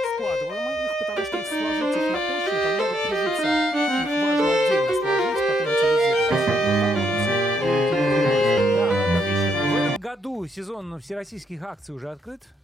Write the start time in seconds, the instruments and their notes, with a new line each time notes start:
0.04 violin A#4
0.20 violin C5
0.52 violin D#5
1.16 viola G4, violin D5
1.32 viola F4
1.48 viola D#4
1.81 viola D4, violin C5
1.96 viola D#4
2.14 viola F4, violin D5
2.46 viola G4, violin D#5
2.78 viola A4, violin C5
2.95 violin D5
3.11 viola G4, violin D#5
3.26 viola F4
3.41 viola D#4, violin F5
3.74 viola D4, violin F#5
3.90 viola C4
4.07 viola D4, violin D5
4.39 viola A4, violin C5
4.71 viola G4
4.88 viola F#4
5.03 viola G4, violin A#4
5.19 viola F4
5.34 viola G4, violin C5
5.67 viola A#4, violin D5
5.83 violin D#5
5.99 violin F5
6.15 violin G5
6.31 cello C3, viola G4, violin D#5
6.48 cello A#2
6.63 cello G#2
6.96 cello G2, viola F4, violin D5
7.12 cello G#2
7.28 cello A#2, viola G4
7.60 cello C3, viola G#4, violin C5
7.92 cello D3, viola F4
8.08 viola G4
8.25 cello C3, viola G#4
8.42 cello A#2
8.57 cello G#2, viola A#4
8.90 cello G2, viola B4, violin D5
9.07 cello F2
9.23 cello G2, viola G4
9.55 cello D3, viola F4
9.88 cello C3